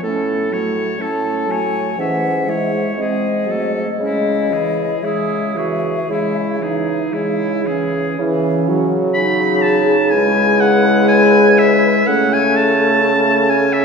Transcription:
0.02 bassoon A2, french horn A3, clarinet C#4, oboe A4
0.51 french horn F#3, clarinet A3, oboe C#5
0.99 bassoon A2, french horn A3, clarinet C#4, oboe A4, flute A5
1.48 french horn F#3, clarinet A3, oboe C#5, flute G#5
1.98 bassoon G#2, french horn E3, clarinet C#4, oboe E5, flute F#5
2.46 french horn G#3, clarinet E4, oboe C#5, flute E5
2.96 bassoon G#2, french horn G#3, clarinet C4, flute D#5
3.01 oboe G#4
3.46 french horn F#3, clarinet A3
3.51 oboe A4
3.99 bassoon C#3, french horn G#3, clarinet C#4, oboe E4, flute D#5
4.52 french horn E3, clarinet E4, oboe G#4
5.03 bassoon C#3, french horn G#3, oboe E4, clarinet G#4, flute E5
5.56 french horn E3, clarinet F#4, oboe G#4
6.09 bassoon C#3, french horn G#3, clarinet E4, oboe E4
6.60 french horn E3, clarinet D#4, oboe G#4
7.13 bassoon C#3, french horn G#3, oboe E4, clarinet E4
7.66 french horn E3, clarinet C#4, oboe G#4
8.19 bassoon C#3, french horn E3, clarinet C#4, flute G#4
8.68 french horn F#3
9.14 clarinet D#4, flute G#4, oboe B5
9.62 oboe A5
10.11 french horn G#3, clarinet E4, flute B4, oboe G#5
10.60 oboe F#5
11.08 oboe G#5
11.58 oboe E5
12.07 bassoon C#3, french horn A3, clarinet C#4, flute A4, oboe F#5
12.34 oboe G#5
12.56 oboe A5
13.03 clarinet C#4
13.50 oboe G#5
13.73 oboe E5

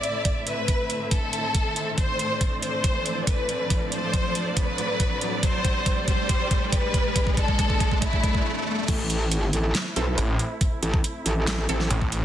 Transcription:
Already playing: string section A2 A3 C4 E4 E5, violin section D5, riser
0.03 closed hi-hat
0.25 kick, closed hi-hat
0.47 violin section B4, closed hi-hat
0.68 kick, closed hi-hat
0.90 closed hi-hat
1.11 violin section A4, kick, closed hi-hat
1.33 closed hi-hat
1.55 kick, closed hi-hat
1.76 closed hi-hat
1.98 string section D4 D5, violin section C5, kick, closed hi-hat
2.19 closed hi-hat
2.41 kick, closed hi-hat
2.62 violin section C5, closed hi-hat
2.84 kick, closed hi-hat
3.06 closed hi-hat
3.27 violin section B4, kick, closed hi-hat
3.49 closed hi-hat
3.70 kick, closed hi-hat
3.92 violin section C5, closed hi-hat
4.13 kick, closed hi-hat
4.35 closed hi-hat
4.57 violin section B4, kick, closed hi-hat
4.78 closed hi-hat
5.00 kick, closed hi-hat
5.21 closed hi-hat
5.43 violin section C5, kick, closed hi-hat
5.65 kick, closed hi-hat
5.86 kick, closed hi-hat
6.08 violin section C5, kick, closed hi-hat
6.29 kick, closed hi-hat
6.51 kick, closed hi-hat
6.72 violin section B4, kick, closed hi-hat
6.94 kick, closed hi-hat
7.16 kick, closed hi-hat
7.27 kick
7.37 violin section A4, kick, closed hi-hat
7.48 kick
7.59 kick, closed hi-hat
7.70 kick
7.80 kick, closed hi-hat
7.91 kick
8.02 violin section E4, kick, closed hi-hat
8.13 kick
8.23 kick, closed hi-hat
8.35 kick
8.88 wobble bass A1, string section A3 C4 E4, kick, closed hi-hat, crash
9.10 closed hi-hat
9.31 wobble bass G#1, closed hi-hat
9.53 wobble bass A1, closed hi-hat
9.75 snare, closed hi-hat
9.96 wobble bass B1, synth stab C4 E4 A4, closed hi-hat
10.18 detuned saw bass A1, closed hi-hat
10.39 closed hi-hat
10.61 kick, closed hi-hat
10.83 wobble bass A1, closed hi-hat
10.94 kick
11.04 closed hi-hat
11.26 wobble bass A1, closed hi-hat
11.47 snare, closed hi-hat
11.69 wobble bass A1, synth stab C4 E4 A4, closed hi-hat
11.80 snare
11.90 detuned saw bass A1, closed hi-hat
12.02 kick
12.12 detuned saw bass A1, closed hi-hat

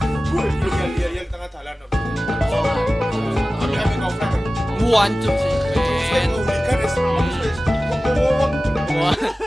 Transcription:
0.01 fingered electric bass D2, steel-string acoustic guitar A3, clean electric guitar A4, kick, cross-stick, low agogo, shekere
0.13 steel-string acoustic guitar B3, clean electric guitar C#5, high conga
0.24 closed hi-hat, high conga, shekere
0.36 steel-string acoustic guitar A3, clean electric guitar B4, cross-stick, low agogo, shekere
0.49 clean electric guitar A4, kick, shekere
0.62 steel-string acoustic guitar A3, clean electric guitar F#4, kick
0.71 fingered electric bass D2, cross-stick, closed hi-hat, low conga, low agogo, shekere
0.85 steel-string acoustic guitar B3, clean electric guitar G#4, shekere
0.97 kick, crash
1.92 fingered electric bass A1, steel-string acoustic guitar A3, tonewheel organ C#4 E4 A4, clean electric guitar C#5, kick, cross-stick, low conga, low agogo, shekere
2.05 steel-string acoustic guitar B3, shekere
2.16 clean electric guitar B4, closed hi-hat, shekere
2.28 fingered electric bass A1, steel-string acoustic guitar A3, cross-stick, high conga, low agogo, shekere
2.41 clean electric guitar A4 E5, kick, shekere
2.51 fingered electric bass A1, steel-string acoustic guitar A3, clean electric guitar C#5 D5, high conga, shekere
2.64 clean electric guitar C#5, cross-stick, closed hi-hat, high conga, low conga, low agogo, shekere
2.74 steel-string acoustic guitar C#4, clean electric guitar B4, shekere
2.87 fingered electric bass A1, steel-string acoustic guitar A3, clean electric guitar A4 C#5, kick, shekere
3.00 clean electric guitar B4, cross-stick, low agogo
3.12 fingered electric bass A2, steel-string acoustic guitar A3, clean electric guitar A4 C#5, closed hi-hat, shekere
3.24 clean electric guitar G4, shekere
3.36 steel-string acoustic guitar A3, clean electric guitar G#4 B4, kick, cross-stick, low agogo, shekere
3.50 fingered electric bass A1, clean electric guitar A4, shekere
3.60 steel-string acoustic guitar B3, clean electric guitar G#4, closed hi-hat, high conga, low conga, shekere
3.73 clean electric guitar B4, high conga
3.84 fingered electric bass A1, steel-string acoustic guitar A3, tonewheel organ F#4, clean electric guitar A4, kick, cross-stick, low conga, low agogo, shekere
3.97 steel-string acoustic guitar B3, clean electric guitar B4, shekere
4.09 clean electric guitar A4, closed hi-hat, shekere
4.20 fingered electric bass A1, steel-string acoustic guitar A3, clean electric guitar C#5, cross-stick, high conga, low agogo, shekere
4.31 clean electric guitar A4, kick, shekere
4.44 fingered electric bass A1, steel-string acoustic guitar A3, clean electric guitar C#5, high conga, shekere
4.55 closed hi-hat, low agogo, shekere
4.59 high conga, low conga
4.67 steel-string acoustic guitar C#4, clean electric guitar A4, shekere
4.79 fingered electric bass A1, steel-string acoustic guitar A3, kick, shekere
4.92 clean electric guitar C#5, cross-stick, low agogo
5.03 fingered electric bass A2, steel-string acoustic guitar A3, clean electric guitar A4, closed hi-hat, shekere
5.15 shekere
5.25 steel-string acoustic guitar A3, clean electric guitar C#5, cross-stick, low agogo, shekere
5.29 kick
5.37 fingered electric bass F#1, shekere
5.41 clean electric guitar C#5
5.50 steel-string acoustic guitar B3, closed hi-hat, high conga, low conga, shekere
5.65 clean electric guitar A4, high conga
5.75 fingered electric bass E1, steel-string acoustic guitar A3, tonewheel organ B3 E4 F#4, clean electric guitar B4 C#5, kick, cross-stick, low conga, low agogo, shekere
5.88 steel-string acoustic guitar B3, shekere
5.98 clean electric guitar B4, closed hi-hat, shekere
6.12 fingered electric bass E1, steel-string acoustic guitar A3, cross-stick, high conga, low agogo
6.23 clean electric guitar A4, kick, shekere
6.36 fingered electric bass E1, steel-string acoustic guitar A3, clean electric guitar B4, high conga, shekere
6.47 clean electric guitar B4 D5, cross-stick, closed hi-hat, high conga, low conga, low agogo, shekere
6.59 muted steel-string acoustic guitar stroke, shekere
6.71 fingered electric bass E1, steel-string acoustic guitar B3, clean electric guitar A4 C#5, kick, shekere
6.84 clean electric guitar B4, cross-stick, low agogo
6.95 fingered electric bass E2, steel-string acoustic guitar B3, clean electric guitar B4 C#5, closed hi-hat, shekere
7.08 shekere
7.18 steel-string acoustic guitar B3, clean electric guitar B4, kick, cross-stick, low agogo, shekere
7.30 fingered electric bass E1, clean electric guitar A4, shekere
7.42 clean electric guitar G#4, closed hi-hat, high conga, low conga, shekere
7.57 clean electric guitar B4, high conga
7.66 fingered electric bass D2, steel-string acoustic guitar A3, tonewheel organ D4, clean electric guitar A4 E5, kick, cross-stick, low conga, low agogo, shekere
7.79 steel-string acoustic guitar B3, clean electric guitar B4, shekere
7.91 clean electric guitar A4, closed hi-hat, low conga, shekere
8.04 fingered electric bass D2, steel-string acoustic guitar A3, clean electric guitar B4, cross-stick, high conga, low agogo, shekere
8.15 clean electric guitar A4 D5, kick, shekere
8.27 fingered electric bass D2, steel-string acoustic guitar A3, clean electric guitar C#5, high conga, shekere
8.39 closed hi-hat, high conga, low conga, low agogo, shekere
8.53 steel-string acoustic guitar C#4, clean electric guitar B4, shekere
8.64 fingered electric bass D2, muted steel-string acoustic guitar stroke, kick, shekere
8.76 clean electric guitar C#5, cross-stick, low agogo
8.87 fingered electric bass D3, steel-string acoustic guitar A3, clean electric guitar A4 F#5, closed hi-hat, shekere
9.01 shekere

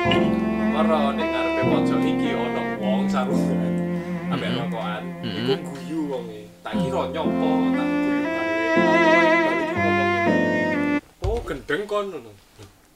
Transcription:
Already playing: grand piano C#2 G3 A3 C4 D4, cello F4
0.05 grand piano D2 F3
0.09 grand piano G3 C4
0.13 cello A3, grand piano E4
1.20 cello E4
1.62 grand piano C2 F3 A#3
1.68 grand piano C4 D4
1.72 cello C4
2.25 cello A#3
2.81 cello G3
3.28 grand piano F2 F3
3.32 grand piano A3 C4 D4
3.37 cello F3
6.73 grand piano F2
7.23 grand piano F3 A3 C4 F4, cello C4
7.74 cello D4
8.24 cello E4
8.76 grand piano F3 A3 C4 F4
9.76 grand piano G2, cello F4
10.26 grand piano F3 A3 B3 D4, cello D#4
10.76 cello D4

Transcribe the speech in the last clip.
Nah, moro-moro ndek ngarepe pojok iki ana wong sarungan. Ambek rokokan, iku guyu wonge. Tak kira nyopo, tak guyu balik. Lah moro Iqbal iki ngomong ngene. Oh, gendeng kon ngono.